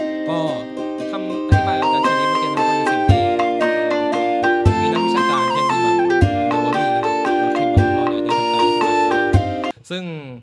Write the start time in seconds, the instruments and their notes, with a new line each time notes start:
Already playing: steel-string acoustic guitar C4 D#4 G4 C5
0.00 flute D#5
0.46 steel-string acoustic guitar C4 D#4 G4 C5
0.77 steel-string acoustic guitar D#4 G4 C5
0.98 steel-string acoustic guitar C4 D#4 G4 C5
1.30 steel-string acoustic guitar D#4 G4 C5
1.51 steel-string acoustic guitar C4 D#4 G4 C5, mandolin G4, flute G5, bodhran
1.82 mandolin A#4, flute A#5, bodhran
2.03 steel-string acoustic guitar C4 D#4 G4 C5, mandolin C5, flute C6, bodhran
2.35 mandolin A#4, bodhran
2.57 steel-string acoustic guitar C4 D#4 G4 C5, mandolin A4, flute A5, bodhran
2.85 steel-string acoustic guitar D#4 G4 C5, mandolin G4, flute G5, bodhran
3.08 steel-string acoustic guitar A#3 D4 F4 A#4, mandolin F4, flute F5 G5, bodhran
3.38 mandolin F4, flute F5, bodhran
3.60 steel-string acoustic guitar A#3 D4 F4 A#4, mandolin D#4, flute D#5, bodhran
3.90 mandolin D4, flute D5, bodhran
4.12 steel-string acoustic guitar A#3 D4 F4 A#4, mandolin F4, flute F5, bodhran
4.43 steel-string acoustic guitar D4 F4 A#4, mandolin G4, flute G5, bodhran
4.64 steel-string acoustic guitar F3 A3 C4 F4, mandolin A4, flute A5, bodhran
4.95 mandolin A#4, flute A#5, bodhran
5.16 steel-string acoustic guitar F3 A3 C4, mandolin C5, flute C6, bodhran
5.21 steel-string acoustic guitar F4
5.33 flute D6
5.38 flute C6
5.48 flute A#5, bodhran
5.55 flute C6
5.69 steel-string acoustic guitar F3 A3 C4 F4, mandolin A4, flute A5, bodhran
5.99 flute G5
6.05 flute A5
6.10 mandolin G4, flute G5
6.21 steel-string acoustic guitar A#3 D4 F4 A#4, mandolin F4, flute F5, bodhran
6.51 mandolin A4, flute A5, bodhran
6.73 steel-string acoustic guitar A#3 D4 F4 A#4, mandolin G4, flute G5, bodhran
7.03 mandolin A4, flute A5, bodhran
7.25 steel-string acoustic guitar A#3 D4 F4 A#4, mandolin G4, flute G5, bodhran
7.55 mandolin F4, flute F5, bodhran
7.77 steel-string acoustic guitar A#3 D4 F4 A#4, mandolin G4, flute G5, bodhran
8.07 bodhran
8.29 steel-string acoustic guitar A#3 D4 F4 A#4, mandolin A#4, flute A#5, bodhran
8.59 steel-string acoustic guitar D4 F4 A#4, mandolin A#4, bodhran
8.81 steel-string acoustic guitar A#3 D4 F4 A#4, mandolin A4, flute A5, bodhran
9.11 steel-string acoustic guitar D4 F4 A#4, mandolin G4, flute G5, bodhran
9.33 steel-string acoustic guitar C4 D#4 G4 C5, mandolin F4, flute F5 G5, bodhran
9.64 mandolin F4, flute F5, bodhran